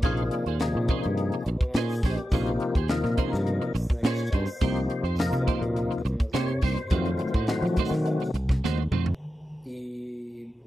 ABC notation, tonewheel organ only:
X:1
M:4/4
L:1/8
Q:1/4=105
K:Cphr
V:1 name="Tonewheel organ"
F2 z4 A G- | G2 F z3 d c- | c2 B z3 d c- | c2 c z4 z |]
V:2 name="Tonewheel organ"
[C,F,B,EA] z [C,F,B,EA]3 z3 | [C,F,B,EF] z [C,F,B,EB]3 z3 | [C,F,B,EG] z [C,F,B,EF]3 z3 | [E,_G,=A,CF] z [E,G,A,C_G]3 z3 |]